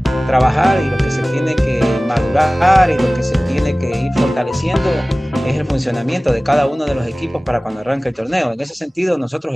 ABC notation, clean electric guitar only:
X:1
M:4/4
L:1/8
Q:"Swing" 1/4=102
K:C
V:1 name="Clean electric guitar"
z2 [CEGc] z3 [CEGc] z | z2 [CFAc] z3 [CFAc] z | z2 [CEGc] z3 [CEGc] z | z2 [CFAc] z3 [CFAc] z |]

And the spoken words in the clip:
trabajar y lo que se tiene que madurar y lo que se tiene que ir fortaleciendo es el funcionamiento de cada uno de los equipos para cuando arranca el torneo. En ese sentido, nosotros